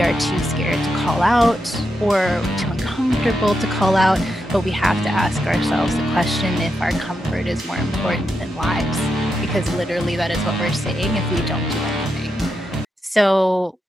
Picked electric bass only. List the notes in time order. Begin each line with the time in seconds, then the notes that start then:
0.04 D1
0.38 D#1
0.72 D1
1.06 D1
1.75 D1
2.27 D1
2.44 G1
2.61 D1
3.13 D1
3.30 D#1
3.47 D1
3.81 D1
3.98 D1
4.51 D1
4.84 G#1
5.19 D1
5.36 D1
5.53 D1
5.88 D#1
6.23 D1
6.57 D1
7.25 D1
7.76 D1
7.94 G1
8.10 D1
8.63 D1
8.80 D#1
8.97 D1
9.31 D1
9.48 D1
9.99 D1
10.35 G#1
10.68 D1
10.85 D1
11.03 D1
11.37 D#1
11.71 D1
12.05 D1
12.74 D1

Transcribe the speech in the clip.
are too scared to call out or too uncomfortable to call out. But we have to ask ourselves the question if our comfort is more important than lives, because literally that is what we're saying if we don't do anything. So